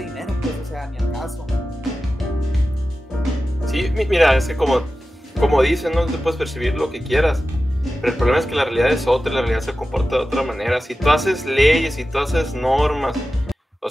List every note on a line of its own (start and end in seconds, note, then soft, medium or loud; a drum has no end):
0.00 0.98 F3 loud
0.00 0.99 A#3 loud
0.00 1.00 C4 loud
0.00 1.01 D4 loud
0.00 0.88 F4 loud
0.00 2.22 A#4 medium
0.07 closed hi-hat medium
0.07 shaker soft
0.28 2.01 A1 medium
0.28 kick medium
0.28 closed hi-hat soft
0.28 shaker soft
0.42 finger snap soft
0.42 snare loud
0.42 clap medium
0.42 shaker medium
0.64 closed hi-hat medium
0.64 shaker soft
0.78 closed hi-hat soft
0.78 shaker soft
0.98 1.45 F3 medium
0.98 1.45 A#3 medium
0.98 1.46 C4 medium
0.98 1.46 D4 medium
0.98 1.47 F4 medium
0.98 kick medium
0.98 closed hi-hat soft
0.98 shaker soft
1.14 closed hi-hat medium
1.14 shaker medium
1.35 closed hi-hat soft
1.35 shaker soft
1.48 2.17 F3 medium
1.48 2.18 A#3 medium
1.48 2.20 C4 medium
1.48 2.19 D4 medium
1.48 2.21 F4 medium
1.48 kick medium
1.48 closed hi-hat medium
1.48 shaker soft
1.69 closed hi-hat soft
1.69 shaker soft
1.84 finger snap medium
1.84 snare loud
1.84 clap medium
1.84 shaker medium
2.04 kick medium
2.04 closed hi-hat soft
2.04 shaker soft
2.19 2.87 C2 medium
2.19 3.02 F3 medium
2.19 3.02 A#3 medium
2.19 3.03 D4 medium
2.19 3.03 D#4 medium
2.19 3.04 G4 medium
2.19 kick medium
2.19 closed hi-hat medium
2.40 snare soft
2.40 closed hi-hat soft
2.40 shaker soft
2.54 kick loud
2.54 closed hi-hat medium
2.54 shaker medium
2.76 closed hi-hat medium
2.76 shaker soft
2.90 closed hi-hat medium
2.90 shaker soft
3.10 4.84 C2 medium
3.10 3.57 F3 medium
3.10 3.57 A#3 medium
3.10 3.57 D4 medium
3.10 3.58 D#4 medium
3.10 3.58 A#4 medium
3.10 closed hi-hat soft
3.10 shaker soft
3.25 finger snap soft
3.25 snare loud
3.25 clap medium
3.25 shaker soft
3.47 closed hi-hat medium
3.47 shaker soft
3.60 4.26 F3 medium
3.60 4.26 A#3 medium
3.60 4.27 D4 medium
3.60 4.27 D#4 medium
3.60 4.28 A#4 medium
3.60 closed hi-hat soft
3.60 shaker soft
3.80 kick medium
3.80 closed hi-hat soft
3.80 shaker soft
3.96 closed hi-hat medium
3.96 shaker medium
4.18 closed hi-hat soft
4.18 shaker soft
4.30 5.30 F3 medium
4.30 5.30 A#3 medium
4.30 5.30 D4 medium
4.30 5.31 D#4 medium
4.30 5.31 A#4 medium
4.30 kick medium
4.30 closed hi-hat medium
4.30 shaker soft
4.52 closed hi-hat soft
4.52 shaker soft
4.66 finger snap soft
4.66 snare loud
4.66 clap medium
4.66 shaker medium
4.86 closed hi-hat soft
4.86 shaker soft
5.01 closed hi-hat medium
5.23 snare soft
5.23 closed hi-hat soft
5.23 shaker soft
5.35 5.69 C2 loud
5.35 6.51 F3 medium
5.35 6.51 A#3 medium
5.35 6.52 D4 loud
5.35 6.52 D#4 loud
5.35 kick loud
5.35 closed hi-hat medium
5.35 shaker medium
5.39 6.53 A#4 loud
5.58 closed hi-hat soft
5.58 shaker soft
5.72 closed hi-hat medium
5.72 shaker soft
5.93 6.75 D2 medium
5.93 kick medium
5.93 closed hi-hat soft
5.93 shaker soft
6.08 finger snap medium
6.08 snare loud
6.08 clap medium
6.08 shaker soft
6.29 closed hi-hat medium
6.29 shaker soft
6.44 snare soft
6.44 closed hi-hat medium
6.44 shaker soft
6.62 7.09 F3 medium
6.62 7.10 A#3 medium
6.62 7.10 D4 medium
6.62 7.11 D#4 medium
6.62 kick medium
6.62 closed hi-hat soft
6.62 shaker soft
6.67 7.11 G4 medium
6.78 closed hi-hat medium
6.78 shaker medium
7.00 7.13 C3 medium
7.00 closed hi-hat soft
7.00 shaker soft
7.12 7.33 C2 medium
7.12 8.12 F3 medium
7.12 8.12 A#3 medium
7.12 8.13 D4 medium
7.12 8.13 D#4 medium
7.12 kick medium
7.12 closed hi-hat medium
7.12 shaker soft
7.17 8.14 A#4 medium
7.35 7.48 D#2 medium
7.35 closed hi-hat soft
7.35 shaker soft
7.49 7.81 C2 medium
7.49 finger snap medium
7.49 shaker medium
7.70 shaker soft
7.85 8.04 G#1 medium
7.85 snare medium
8.05 snare medium
8.05 shaker soft
8.18 8.52 G1 loud
8.18 8.70 F3 medium
8.18 8.70 A#3 medium
8.18 8.71 C4 medium
8.18 8.71 D4 medium
8.18 kick loud
8.18 closed hi-hat medium
8.18 shaker medium
8.22 8.72 A4 loud
8.41 closed hi-hat soft
8.41 shaker soft
8.54 closed hi-hat medium
8.54 shaker soft
8.74 10.49 A1 medium
8.74 9.21 F3 medium
8.74 9.22 A#3 medium
8.74 9.22 C4 medium
8.74 9.23 D4 medium
8.74 9.23 G4 medium
8.74 closed hi-hat soft
8.74 shaker soft
8.90 finger snap soft
8.90 snare loud
8.90 clap medium
8.90 shaker medium
9.11 closed hi-hat soft
9.11 shaker soft
9.24 9.91 F3 medium
9.24 9.91 A#3 medium
9.24 9.92 C4 medium
9.24 9.92 D4 medium
9.24 snare soft
9.24 closed hi-hat medium
9.24 shaker soft
9.28 9.93 C5 medium
9.46 kick medium
9.46 closed hi-hat soft
9.46 shaker soft
9.61 closed hi-hat medium
9.61 shaker medium
9.83 closed hi-hat soft
9.83 shaker medium
9.95 10.94 F3 medium
9.95 10.95 A#3 medium
9.95 10.95 C4 medium
9.95 10.96 D4 medium
9.95 kick medium
9.95 closed hi-hat medium
9.95 shaker soft
9.99 10.96 A4 medium
10.17 closed hi-hat soft
10.17 shaker soft
10.32 finger snap medium
10.32 snare loud
10.32 clap medium
10.32 shaker medium
10.52 closed hi-hat soft
10.52 shaker soft
10.67 open hi-hat soft
10.89 snare soft
10.89 closed hi-hat soft
10.89 shaker soft
11.00 11.34 G1 loud
11.00 12.16 F3 loud
11.00 12.16 A#3 loud
11.00 12.17 C4 medium
11.00 12.17 D4 loud
11.00 kick medium
11.00 closed hi-hat medium
11.00 shaker medium
11.04 12.18 A4 loud
11.24 closed hi-hat medium
11.24 shaker soft
11.37 closed hi-hat medium
11.37 shaker soft
11.58 13.31 A1 medium
11.58 kick medium
11.58 closed hi-hat soft
11.58 shaker soft
11.73 finger snap soft
11.73 snare loud
11.73 clap medium
11.73 shaker medium
11.94 closed hi-hat soft
11.94 shaker soft
12.09 closed hi-hat medium
12.09 shaker soft
12.27 12.74 F3 medium
12.27 12.75 A#3 medium
12.27 12.75 C4 medium
12.27 12.76 D4 medium
12.27 12.44 A4 medium
12.27 kick medium
12.27 closed hi-hat soft
12.27 shaker soft
12.44 12.63 G5 medium
12.44 closed hi-hat medium
12.44 shaker medium
12.64 12.97 F5 medium
12.64 closed hi-hat soft
12.64 shaker soft
12.78 kick medium
12.78 closed hi-hat medium
12.78 shaker soft
12.99 13.13 D5 medium
12.99 closed hi-hat soft
12.99 shaker soft
13.14 13.34 C5 medium
13.14 finger snap medium
13.14 snare loud
13.14 clap medium
13.14 shaker medium
13.33 13.52 A#4 medium
13.33 kick medium
13.33 closed hi-hat soft
13.33 shaker soft
13.47 13.52 F3 medium
13.47 13.52 A#3 medium
13.47 13.52 D4 medium
13.47 closed hi-hat medium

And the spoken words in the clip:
dinero, pues, o sea, ni al caso. Sí, mi- mira, es que como, como dicen, no te puedes percibir lo que quieras, pero el problema es que la realidad es otra, la realidad se comporta de otra manera. Si tú haces leyes, si tú haces normas, o